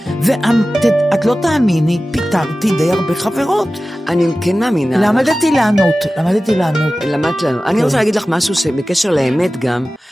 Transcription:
0.06 steel-string acoustic guitar G2 D3 B3 D4 F4
0.50 steel-string acoustic guitar B3, resonator guitar played with a steel bar A#4
0.75 steel-string acoustic guitar G2 D4, resonator guitar played with a steel bar D5
1.24 steel-string acoustic guitar F4
1.47 steel-string acoustic guitar G2
1.94 steel-string acoustic guitar B3
2.18 steel-string acoustic guitar G2, resonator guitar played with a steel bar A#4
2.43 resonator guitar played with a steel bar G4
2.66 steel-string acoustic guitar D4, resonator guitar played with a steel bar G4
2.78 steel-string acoustic guitar F4
2.91 steel-string acoustic guitar G2 F4, resonator guitar played with a steel bar G4
3.40 steel-string acoustic guitar B3
3.65 steel-string acoustic guitar G2 D4
4.11 steel-string acoustic guitar F4
4.36 steel-string acoustic guitar G2
4.83 steel-string acoustic guitar B3
5.06 steel-string acoustic guitar A2
5.30 resonator guitar played with a steel bar A#5
5.54 steel-string acoustic guitar B2, resonator guitar played with a steel bar G5
5.78 steel-string acoustic guitar C3 G4, resonator guitar played with a steel bar D5
6.26 steel-string acoustic guitar A#3
6.49 steel-string acoustic guitar C3 E4, resonator guitar played with a steel bar C5
6.75 resonator guitar played with a steel bar A#4
6.97 steel-string acoustic guitar G4, resonator guitar played with a steel bar C5
7.23 steel-string acoustic guitar C3, resonator guitar played with a steel bar G4
7.70 steel-string acoustic guitar A#3
7.95 steel-string acoustic guitar C3
8.43 steel-string acoustic guitar E4
8.66 steel-string acoustic guitar C3 E4
9.15 steel-string acoustic guitar A#3
9.39 steel-string acoustic guitar C3 E4
9.85 steel-string acoustic guitar G4

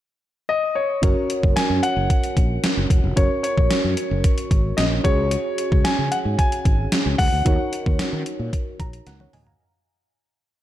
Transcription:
0.49 grand piano D#5
0.75 grand piano C#5
1.02 fretless electric bass F#1, fm electric piano C#4 F#4 A#4 C#5, kick, closed hi-hat
1.30 closed hi-hat
1.43 fretless electric bass F#1, kick
1.56 grand piano G#5, muted fretless electric bass stroke, snare, closed hi-hat
1.70 fretless electric bass F#2
1.83 grand piano F#5, closed hi-hat
1.97 fretless electric bass F#1
2.10 kick, closed hi-hat
2.24 closed hi-hat
2.37 fretless electric bass A#1, kick, closed hi-hat
2.64 snare, closed hi-hat
2.77 fretless electric bass F#1
2.90 fretless electric bass E1, kick, closed hi-hat
3.04 fretless electric bass F1
3.16 fretless electric bass F#1, fm electric piano C#4 F#4 A#4 C#5, grand piano C#5, kick, closed hi-hat
3.43 grand piano C#5, closed hi-hat
3.57 fretless electric bass A#1, kick
3.71 snare, closed hi-hat
3.84 fretless electric bass F#2
3.97 closed hi-hat
4.11 fretless electric bass F#1
4.24 kick, closed hi-hat
4.38 closed hi-hat
4.51 fretless electric bass G#1, kick, closed hi-hat
4.77 fretless electric bass A#1, grand piano D#5, snare, closed hi-hat
5.04 fretless electric bass C#2, fm electric piano C#4 F#4 G#4 C#5, grand piano C#5, kick, closed hi-hat
5.31 closed hi-hat
5.58 closed hi-hat
5.72 fretless electric bass C#2, kick
5.84 grand piano G#5, muted fretless electric bass stroke, snare, closed hi-hat
5.99 fretless electric bass C#3
6.11 grand piano F#5, closed hi-hat
6.25 fretless electric bass G#2
6.38 grand piano G#5, kick, closed hi-hat
6.52 closed hi-hat
6.65 fretless electric bass G#1, kick, closed hi-hat
6.92 snare, closed hi-hat
7.06 fretless electric bass C#2
7.18 fretless electric bass C#2, grand piano F#5, kick, open hi-hat
7.32 fretless electric bass D2
7.45 fretless electric bass D#2, fm electric piano D#4 F#4 A#4 C#5, kick, closed hi-hat
7.73 closed hi-hat
7.86 fretless electric bass D#2, kick
7.99 muted fretless electric bass stroke, snare, closed hi-hat
8.13 fretless electric bass D#3
8.26 closed hi-hat
8.39 fretless electric bass A#2
8.53 kick, closed hi-hat
8.79 fretless electric bass A#1, fm electric piano A#5, kick, closed hi-hat
8.93 closed hi-hat
9.06 fretless electric bass C#2, fm electric piano F#5, snare, closed hi-hat
9.20 fm electric piano C#5 F#5, high tom
9.33 fretless electric bass D2, fm electric piano D#5 G#5, mid tom, open hi-hat
9.47 fm electric piano F5 A#5, floor tom

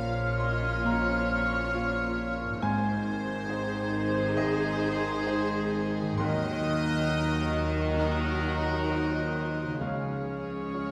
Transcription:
Already playing: grand piano A#1 A#2 A#3 F4 F5 C#6, double bass section A#1, timpani A#2, harp A#2 A#3 F4 F5, cello section A#2, french horn section F3 A#3, viola section C#4 F4, clarinet F4, violin section C#5 F5, cor anglais F5, flute F6
0.40 violin section D#5, grand piano C6
0.85 grand piano A#1 A#2 A#5, violin section C#5
1.74 grand piano A#3 F4 F5
2.44 harp G#2
2.49 harp D#4
2.53 harp G#4
2.58 double bass section G#1, cello section G#2, french horn section D#3 C4, harp C5, violin section C5, flute G#6
2.62 grand piano G#1 G#2 G#5, clarinet D#4, viola section D#4 G#4, cor anglais C5, violin section C5
3.49 grand piano D#4 G#4 C5
4.37 grand piano G#1 G#2 D#5, violin section G#4
5.26 grand piano D#4 G#4 C5
6.01 harp D#3
6.06 harp D#4
6.10 harp F#4
6.15 harp A#4, grand piano C6
6.19 grand piano D#2 D#3, double bass section D#2, cello section D#3, french horn section F#3 D#4, viola section D#4 F#4, clarinet D#4, violin section A#4 D#5, cor anglais A#4, flute F#6
7.09 grand piano D#4 F#4 A#4
7.97 grand piano D#2 D#3 A#5, clarinet D#4, cor anglais A#4, violin section D#5, flute F#6
8.89 grand piano D#4 F#4 A#4, cor anglais C5
9.63 harp C#3
9.68 harp G#3
9.72 harp F3
9.77 double bass section C#2, grand piano C#2 C#3, cello section C#3, french horn section G#3 C#4, cor anglais C#5, harp C#6
9.81 viola section G#3 C#4, clarinet C#4, violin section G#4 C#5, grand piano F5, flute F6
10.74 grand piano F4 G#4 C#5, flute F6

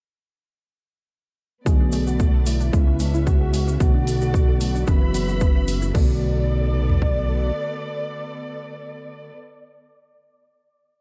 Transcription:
1.65 analog synth bass B1, reed electric piano D3 A3 B3 F#4, synth arpeggio sound A3, string section A3 B3 D5, analog synth lead G#4, kick, cabasa
1.80 synth arpeggio sound D4
1.92 synth arpeggio sound A3, open hi-hat, cabasa
2.07 synth arpeggio sound F#4, analog synth lead F#4, cabasa
2.19 synth arpeggio sound A3, kick, cabasa
2.34 synth arpeggio sound A4
2.46 synth arpeggio sound A3, analog synth lead E4, open hi-hat, cabasa
2.60 synth arpeggio sound D4, cabasa
2.72 analog synth bass C#2, reed electric piano C#3 G#3 B3 E4, synth arpeggio sound G#3, string section C#4 B4 E5, kick, cabasa
2.87 synth arpeggio sound C#4
3.00 synth arpeggio sound G#3, analog synth lead D4, open hi-hat, cabasa
3.14 synth arpeggio sound E4, analog synth lead E4, cabasa
3.26 synth arpeggio sound G#3, analog synth lead F#4, kick, cabasa
3.41 synth arpeggio sound G#4
3.53 synth arpeggio sound G#3, open hi-hat, cabasa
3.68 synth arpeggio sound C#4, cabasa
3.79 analog synth bass B1, reed electric piano D3 A3 B3 F#4, synth arpeggio sound A3, string section B3 A4 D5, analog synth lead F#4, kick, cabasa
3.94 synth arpeggio sound D4
4.07 synth arpeggio sound A3, open hi-hat, cabasa
4.21 synth arpeggio sound F#4, cabasa
4.34 synth arpeggio sound A3, kick, cabasa
4.48 synth arpeggio sound A4
4.60 synth arpeggio sound A3, open hi-hat, cabasa
4.75 synth arpeggio sound D4, cabasa
4.87 analog synth bass F#1, reed electric piano E3 B3 C#4 F#4, synth arpeggio sound B3, string section F#4 E5 B5, analog synth lead B4, kick, cabasa
5.02 synth arpeggio sound E4
5.14 synth arpeggio sound B3, open hi-hat, cabasa
5.28 synth arpeggio sound F#4, cabasa
5.40 synth arpeggio sound B3, kick, cabasa
5.56 synth arpeggio sound B4
5.68 synth arpeggio sound B3, open hi-hat, cabasa
5.82 synth arpeggio sound E4, cabasa
5.93 analog synth bass B1, reed electric piano D3 A3 B3 F#4, synth arpeggio sound A3, string section B3 A4 D5, analog synth lead D5, kick, crash
6.75 mid tom
6.89 floor tom
7.02 kick

